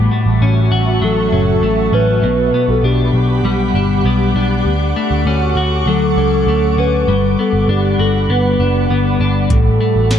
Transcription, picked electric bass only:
0.26 A1
0.41 A1
0.72 A1
1.02 A1
1.32 F#1
1.62 A1
1.92 A1
2.23 B1
2.68 B1
2.83 B1
3.13 B1
3.44 B1
3.74 G1
4.04 B1
4.35 B1
4.65 D2
5.11 D2
5.26 D2
5.56 D2
5.86 D2
6.16 C#2
6.47 D2
6.77 D2
7.08 G1
7.53 G1
7.68 G1
7.99 G1
8.29 G1
8.59 F#1
8.90 G1
9.20 G1
9.50 A1
9.96 A1
10.10 A1

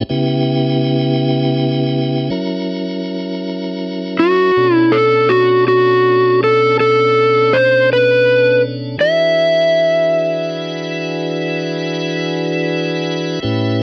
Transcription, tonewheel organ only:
0.09 C#3 B3 E4 G4
2.30 F#3 C#4 E4 A#4
4.56 B2 C#4 D4 A4
8.98 E3 D4 F#4 G#4 B4
13.42 A2 C#4 E4 G4 B4

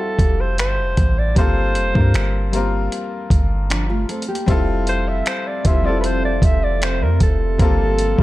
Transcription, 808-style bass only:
0.19 F1
0.58 G1
0.78 F1
0.98 A1
1.36 G1
1.75 F1
1.95 G2
2.14 G1
3.30 G1
4.48 F1
5.65 F1
6.42 F1
7.01 F2
7.21 F1
7.59 G1
8.19 G1

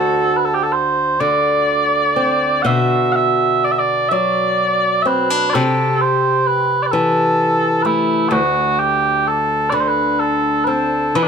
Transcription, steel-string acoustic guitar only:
Already playing: D2 C4 F#4
1.20 D3
2.16 C4
2.65 B2 F#4
4.11 F#3
5.05 C4
5.30 D4
5.55 C3 G4
6.93 E3
7.85 A3
8.31 D2
9.72 D3
10.67 C4
11.15 E3

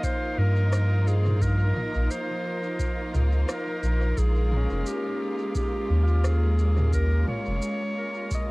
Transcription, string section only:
Already playing: F3 A#3 C#4 D#4 F4 A#4
4.17 G#3
4.43 C#4

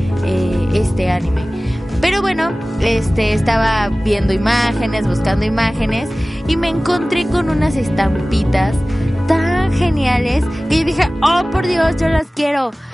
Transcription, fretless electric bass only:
Already playing: F#1
0.52 F#1
1.25 C#2
2.78 F#1
3.06 F#1
3.51 E1
3.91 A1
4.19 A1
5.04 A1
5.77 E1
7.30 G1
7.59 G1
8.04 D2
8.32 D2
8.44 B1
8.72 F#1
9.57 F#1
10.30 C#2
11.83 F#1
12.12 F#1

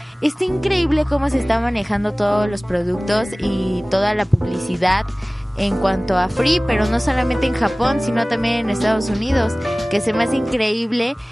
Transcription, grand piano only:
0.49 B3 D4 E4 G4
1.31 B3 D4 E4 G4
2.29 G#3 C4 D4 G4
2.94 G#3 C4 D4 G4
3.43 B3 C4 E4 G4
4.41 B3 C4 E4 A4
5.71 B3 D4 F4 A4
6.37 E4 C5
6.69 A3 D4 E4 F4 G4 D5
7.18 E4 C5
7.34 E4 B4
7.67 E4 C5
7.84 A3 D4 D#4 G4 D5
8.16 D4 B4
8.65 B3 G4
8.81 A3 D4 D#4 G4
9.29 B3 D4 E4 G4 B4
9.65 F4 D5
10.14 E4 C5
10.28 B3 D4 E4 G4

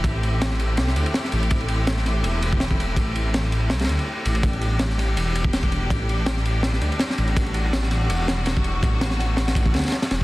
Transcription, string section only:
Already playing: A3 C4 E4 G4
4.44 G3 B3 D4 G4
7.36 F#4

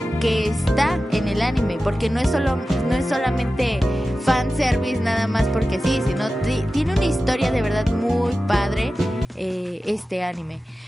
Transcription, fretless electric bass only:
0.12 D#2
0.46 D#2
0.57 F1
0.68 C2
0.90 C2
1.13 A#1
1.24 A#1
1.57 G#1
1.79 G#1
2.02 D#2
2.25 F2
2.47 F2
2.70 C2
2.82 D#3
2.92 F3
3.26 C2
3.60 C2
3.71 C2
3.82 B1
4.04 B1
4.27 A1
4.38 A1
4.72 F#2
4.94 F#2
5.17 G#2
5.40 C#2
5.61 C#2
5.84 G#1
5.95 A#2
6.07 C#3
6.41 G#1
6.75 G#1
6.85 F2
6.96 A#1
7.19 A#1
7.41 G#1
7.53 G#1
7.86 F2
8.09 F2
8.32 G2
8.54 C2
8.77 C2
8.99 G2
9.11 A2
9.22 C3

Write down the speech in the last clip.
que está en el anime, porque no es solo no es solamente fan service nada más porque sí, sino ti- tiene una historia de verdad muy padre eh, este anime.